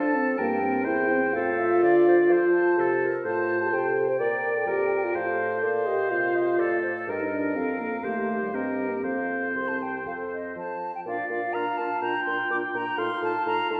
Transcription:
Already playing: F3 D4 A4 A5
0.15 C4
0.37 G2 A#3 A#4 G5
0.62 C4
0.84 E2 E4 C5 G5
1.10 C4
1.33 A2 F4 A4 C5 F5
1.60 E5
1.82 D3 D5 F5
2.08 C5
2.29 F3 A4 C5 F5
2.52 A5
2.78 C3 A4
3.02 A#4
3.24 A2 F4 C5 A5
3.62 G4
3.72 C3 A4 C5 G5
4.09 C5
4.20 A#2 A#4 D5
4.56 A4
4.67 F2 G4 A#4 D5
5.04 F4
5.15 A2 A4 C5 F5
5.62 A#2 C5 D5 F5
5.87 G4 D#5
6.10 C3 F4 F5
6.35 D#5
6.58 A2 A4 D5
6.83 C5
7.07 G2 G4 A#4 D#5
7.20 D#4
7.32 D4
7.55 F2 C4 A4 F5
7.80 A#3
8.03 D#2 A3 G4 C5
8.42 G3
8.53 G2 C4 G4 A#4 D#5
8.91 A#3
9.02 F2 C4 C5 F5
9.54 C2 C6
9.68 A5
9.82 G5
10.06 F2 A4 F5
10.33 D#5
10.56 F3 A5
10.95 G5
11.06 A#2 D4 F4 D5 F5
11.30 A#2 D4 F4 F5
11.53 A#2 D4 F4 F5 A#5
11.78 A#2 D4 F4 A5
12.02 A#2 D4 F4 G5 A#5
12.26 A#2 D4 F4 C6
12.50 A#2 D4 F4 D6
12.74 A#2 D4 F4 A#5
12.98 A2 D#4 F4 F5 C6
13.22 A2 D#4 F4 A5
13.46 A2 D#4 F4 A#5
13.70 A2 D#4 F4 A5

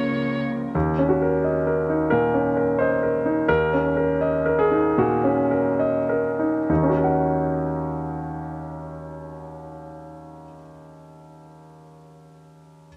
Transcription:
Already playing: C#2 C#3 F3 A#3 F4 A#4 C#5 F5
0.75 D#2
0.99 C#4
1.09 F#4
1.22 A#4
1.44 D#5
1.67 A#4
1.89 D#4
2.10 A#2 A#4
2.34 C#4
2.57 A#4
2.79 C5 D#5
3.03 A#4
3.25 D#4
3.48 D#2 A#4
3.73 C#4
3.97 A#4
4.21 D#5
4.46 A#4
4.59 G#4
4.71 D#4
4.98 A#2 F#4
5.24 C#4
5.51 A#4
5.79 D#5
6.09 A#4
6.39 D#4
6.69 D#2 D#4
6.76 D#3
6.83 C#4
6.90 F#4
6.97 A#4
7.04 F#5

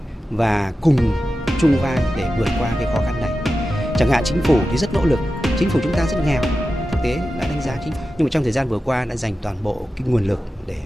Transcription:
0.98 F1 G#2 C3 F3 C4 F4 A#4, kick
1.23 F1
1.47 F1 C5, kick, snare
1.72 F2 C5
1.97 F1 D#5, kick
2.14 G5
2.22 F1 F5
2.34 F1
2.46 F1, kick, snare
2.71 G#1 D#3 G#3 A#3 D#4 D#5
2.96 kick
3.21 G#1
3.46 G#1 F5, kick, snare
3.70 G#2 D#5
3.95 G#1 D#5, kick
4.20 G#1 C5
4.32 G#1
4.45 G#1 A#4, kick, snare
4.70 G1
4.94 G#1 F3 F4 G#4 A#4, kick
5.19 G#1
5.44 G#1 C5, kick, snare
5.69 G#2 C5
5.93 G#1 D#5, kick
6.18 G#1 F5
6.31 G#1 D#5
6.43 G#1, kick, snare
6.68 G#1 F5
6.92 A#1 C#3 A#3 C4, kick
7.17 A#1
7.42 A#1, kick, snare
7.67 A#2
7.92 A#1, kick
8.17 A#1
8.29 A#1
8.41 A#1, kick, snare
8.66 G#1

